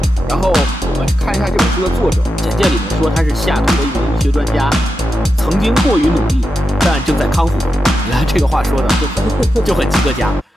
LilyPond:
<<
  \new Staff \with { instrumentName = "Detuned saw bass" } { \clef bass \time 4/4 \key f \lydian \tempo 4 = 115 r16 f,,16 f,,16 f,,16 r8 f,,16 f,,16 r16 f,,16 c,16 f,,16 r8 f,,16 f,,16 | r16 a,,16 a,,16 a,,16 r8 a,,16 a,,16 r16 a,,16 g,,16 a,,16 r8 a,,16 a,,16 | r16 a,,16 a,,16 a,,16 r8 a,,16 a,,16 r16 a,,16 g,,16 a,,16 r8 a,,16 a,,16 | r16 g,,16 g,,16 g,,16 r8 g,,16 g,,16 r16 g,,16 f,,16 g,,16 r8 g,,16 g,,16 |
r16 g,,16 g,,16 g,,16 r8 g,,16 g,,16 r16 g,,16 f,,16 g,,16 r8 g,,16 g,,16 | }
  \new DrumStaff \with { instrumentName = "Drums" } \drummode { \time 4/4 <hh bd>16 hh16 hh16 hh16 <hc hh bd sn>16 hh16 hh16 hh16 <hh bd>16 hh16 hh16 hh16 <hc hh bd sn>16 hh16 hh8 | <hh bd>16 hh16 hh16 hh16 <hc hh bd sn>16 hh16 hh16 hh16 <hh bd>16 hh16 hh16 hh16 <hc hh bd sn>16 hh16 hh8 | <hh bd>16 hh16 hh16 hh16 <hc hh bd sn>16 hh16 hh16 hh16 <hh bd>16 hh16 hh16 hh16 <hc hh bd sn>16 hh16 hh16 hh16 | <hh bd>16 hh16 hh16 hh16 <hc hh bd sn>16 hh16 hh16 hh16 <hh bd>16 hh16 hh16 hh16 <hc hh bd sn>16 hh16 hh8 |
<hh bd>16 hh16 hh16 hh16 <hc hh bd sn>16 hh16 hh16 hh16 <hh bd>16 hh16 hh16 hh16 <hc hh bd sn>16 hh16 hh8 | }
>>